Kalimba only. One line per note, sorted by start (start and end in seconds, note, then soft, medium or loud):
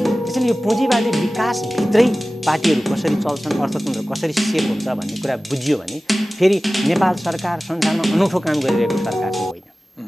0.05 0.66 A#4 loud
0.05 0.67 A#5 medium
0.70 0.89 G#4 medium
0.70 0.90 G#5 medium
0.92 1.32 A#4 medium
0.92 1.33 A#5 medium
1.35 1.76 F#4 medium
1.35 1.76 F#5 medium
8.68 9.09 A#4 loud
8.68 9.10 A#5 medium
9.12 9.31 F#4 medium
9.12 9.31 F#5 medium
9.34 9.51 G#4 medium
9.34 9.51 G#5 medium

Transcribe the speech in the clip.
त्यसैले यो पुँजीवादी विकासभित्रै पार्टीहरू कसरी चल्छन् अर्थतन्त्र कसरी सेप हुन्छ भन्ने कुरा बुझियो भने फेरि नेपाल सरकार संसारमा अनौठो काम गरिरहेको सरकार चाहिँ होइन।